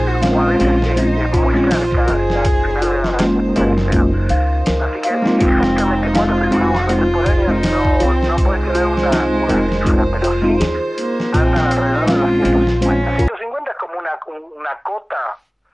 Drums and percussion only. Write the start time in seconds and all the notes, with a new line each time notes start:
0.22 snare, closed hi-hat
0.60 closed hi-hat
0.82 snare
0.97 closed hi-hat
1.34 kick, closed hi-hat
1.71 snare, open hi-hat
1.92 kick
2.08 closed hi-hat
2.30 snare
2.45 kick, closed hi-hat
2.82 closed hi-hat
3.04 snare
3.19 snare, closed hi-hat
3.56 closed hi-hat
3.78 snare
3.92 kick, closed hi-hat
4.29 closed hi-hat
4.66 snare, closed hi-hat
5.03 closed hi-hat
5.26 snare
5.41 kick, closed hi-hat
5.63 snare
5.78 closed hi-hat
6.15 snare, closed hi-hat
6.52 closed hi-hat
6.75 snare
6.89 closed hi-hat
7.26 kick, closed hi-hat
7.63 snare, open hi-hat
7.85 kick
8.00 closed hi-hat
8.23 snare
8.38 kick, closed hi-hat
8.75 closed hi-hat
8.97 snare
9.12 snare, closed hi-hat
9.49 closed hi-hat
9.72 snare
9.86 kick, closed hi-hat
10.24 closed hi-hat
10.61 snare, closed hi-hat
10.98 closed hi-hat
11.20 snare
11.34 kick, closed hi-hat
11.56 snare
11.71 closed hi-hat
12.08 snare, closed hi-hat
12.45 closed hi-hat
12.67 snare
12.82 closed hi-hat
13.19 kick, closed hi-hat